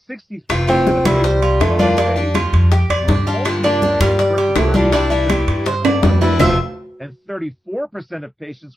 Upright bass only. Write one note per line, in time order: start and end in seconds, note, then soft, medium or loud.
0.50 1.01 F1 medium
1.05 1.57 C2 medium
1.60 2.47 F2 medium
2.53 2.87 F2 medium
2.89 3.07 F2 medium
3.08 3.95 G2 medium
4.00 4.52 G2 medium
4.55 5.42 C2 medium
5.47 5.99 G2 medium
6.03 6.36 F2 medium
6.39 6.57 F1 medium